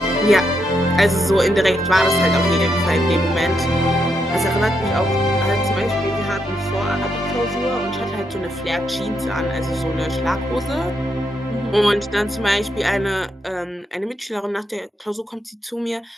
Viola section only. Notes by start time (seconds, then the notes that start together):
Already playing: C4 C5
0.17 D4 A4
0.39 C4 C5
0.61 D4 A4
0.83 C4 C5
1.06 D4 A4
1.27 C4 C5
1.49 D4 A4
1.72 C4 C5
1.95 B3 G4
2.17 D4 F4
2.41 B3 G4
2.65 D4 F4
2.88 B3 G4
3.11 D4 F4
3.34 E4 G4
3.58 C4 E4
3.82 E4 G4
4.05 C4 E4
4.30 E4 G4
4.55 C4 E4
4.81 G3 E4
5.08 C4 G4
5.33 G3 E4
5.60 C4 G4
5.88 G3 E4
6.15 C4 G4
6.44 D4 F4
6.73 B3 G4
7.02 D4 F4
7.32 B3 G4
7.64 D4 F4
7.97 B3 G4
8.28 C4 E4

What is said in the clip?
Ja, also so indirekt war das halt auf jeden Fall in dem Moment. Das erinnert mich auch halt zum Beispiel, wir hatten Vor-Abi-Klausur und ich hatte halt so eine Flair-Jeans an, also so eine Schlaghose. Mhm. Und dann zum Beispiel eine, ähm, eine Mitschülerin nach der Klausur kommt sie zu mir,